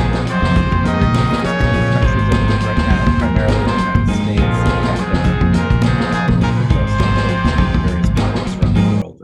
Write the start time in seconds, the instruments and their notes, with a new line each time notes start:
Already playing: fingered electric bass A#1, baritone saxophone G#2, clean electric guitar D#3 F3 C4 C#4 G#4, tonewheel organ A#3 D#4 G#4 C5, trumpet G#4
0.12 clean electric guitar C4 C#4 G#4, snare, closed hi-hat
0.26 baritone saxophone C3, clean electric guitar F3, closed hi-hat
0.31 trumpet C5
0.42 fingered electric bass F2, clean electric guitar C#3 C4 C#4 G#4, snare
0.55 clean electric guitar F3 C4 G#4, muted clean electric guitar stroke, kick, snare, closed hi-hat, low conga
0.71 fingered electric bass F2, clean electric guitar F3, kick, high conga
0.84 clean electric guitar D#3, baritone saxophone D#3, tonewheel organ A#3 D#4 G#4 C5, trumpet D#5, closed hi-hat, high conga
1.01 fingered electric bass A#1, kick, closed hi-hat
1.14 clean electric guitar C#3 F3 C4 C#4 G#4, tonewheel organ G#4 C5, snare, closed hi-hat, high conga
1.30 tonewheel organ A#3 D#4 G#4 C#5, snare, high conga
1.43 baritone saxophone C#3, clean electric guitar F3, trumpet C#5, muted fingered electric bass stroke, closed hi-hat
1.59 fingered electric bass A#1, clean electric guitar D#3, kick, snare, high conga, low conga
1.72 fingered electric bass A#2, clean electric guitar F3 C4 C#4 G#4, open hi-hat, high conga, low conga
1.88 clean electric guitar C#3, snare
2.02 fingered electric bass G#1, baritone saxophone C3, clean electric guitar D#3 F#3 C4 D#4 G#4, trumpet C5, kick, closed hi-hat
2.19 closed hi-hat
2.31 clean electric guitar F3 F#3 C4 D#4 G#4, kick, snare, closed hi-hat, high conga
2.47 clean electric guitar C4 D#4 G#4, snare, closed hi-hat
2.60 baritone saxophone C3, clean electric guitar F3, trumpet C5, closed hi-hat
2.76 fingered electric bass D#2, clean electric guitar D#3 C4 D#4 G#4, snare, closed hi-hat
2.90 clean electric guitar F#3 C4 D#4 G#4, kick, open hi-hat, low conga
3.06 fingered electric bass D#2, clean electric guitar F3, kick, snare, high conga
3.19 baritone saxophone A#2, clean electric guitar F3, trumpet A#4, closed hi-hat, high conga
3.36 fingered electric bass G#1, kick, snare
3.48 clean electric guitar D#3 F#3 C4 D#4 G#4, tonewheel organ A#3 D#4 G#4 C5, snare, closed hi-hat, high conga
3.65 baritone saxophone C3, trumpet C5, snare, high conga
3.78 clean electric guitar F#3, muted fingered electric bass stroke, closed hi-hat
3.95 fingered electric bass G#1, clean electric guitar F3, kick, high conga
4.07 fingered electric bass G#2, clean electric guitar F#3 C4 D#4 G#4, tonewheel organ A#3 D#4 G#4 C5, open hi-hat, low conga
4.24 clean electric guitar D#3
4.37 fingered electric bass A#1, baritone saxophone F2, clean electric guitar F3 C4 C#4 G#4, tonewheel organ A#3 D#4 G#4 C5, muted clean electric guitar stroke, kick, closed hi-hat
4.42 trumpet F4
4.54 closed hi-hat
4.65 clean electric guitar D#3 F3 C4 C#4 G#4, kick, snare, closed hi-hat, high conga
4.83 snare, closed hi-hat
4.95 clean electric guitar F3, snare, closed hi-hat
5.00 baritone saxophone G#2, trumpet G#4
5.11 fingered electric bass F2, clean electric guitar C#3, snare
5.24 clean electric guitar F3 C4 C#4 G#4, kick, closed hi-hat, low conga
5.41 fingered electric bass F2, clean electric guitar F3, kick, high conga
5.53 baritone saxophone A#2, clean electric guitar D#3, tonewheel organ A#3 D#4 G#4 C5, trumpet A#4, closed hi-hat, high conga
5.70 fingered electric bass A#1, kick, closed hi-hat
5.82 clean electric guitar C#3 F3 C#4 G#4, tonewheel organ G#4 C5, trumpet G#4, muted clean electric guitar stroke, snare, closed hi-hat, high conga
5.87 baritone saxophone G#2
5.98 tonewheel organ A#3 D#4 G#4 C5, snare, high conga
6.12 baritone saxophone G#2, clean electric guitar F3, trumpet G#4, muted fingered electric bass stroke, closed hi-hat
6.28 fingered electric bass A#1, kick, snare, high conga, low conga
6.40 fingered electric bass A#2, baritone saxophone A#2, clean electric guitar F3 C4 C#4 G#4, trumpet A#4, open hi-hat, high conga, low conga
6.57 baritone saxophone C3, clean electric guitar C#3, trumpet C5
6.69 fingered electric bass G#1, clean electric guitar D#3 C4 D#4 G#4, muted clean electric guitar stroke, kick, closed hi-hat
6.87 closed hi-hat
6.98 clean electric guitar F3 F#3 C4 D#4 G#4, kick, snare, closed hi-hat, high conga
7.15 clean electric guitar C4 D#4 G#4, snare, closed hi-hat
7.28 clean electric guitar F3, closed hi-hat
7.44 fingered electric bass D#2, clean electric guitar D#3 C4 D#4 G#4, snare, closed hi-hat
7.57 clean electric guitar F#3 C4 D#4 G#4, kick, open hi-hat, low conga
7.74 fingered electric bass D#2, clean electric guitar F3, kick, high conga
7.88 clean electric guitar F3, closed hi-hat
8.04 fingered electric bass G#1, kick
8.15 clean electric guitar D#3 F#3 C4 D#4 G#4, tonewheel organ A#3 D#4 G#4 C5, snare, closed hi-hat, high conga
8.35 snare
8.46 clean electric guitar F#3, muted fingered electric bass stroke, closed hi-hat
8.62 fingered electric bass G#1, clean electric guitar F3, kick, snare, high conga, low conga
8.74 fingered electric bass G#2, clean electric guitar F#3 C4 D#4 G#4, tonewheel organ A#3 D#4 G#4 C5, open hi-hat, low conga
8.92 clean electric guitar D#3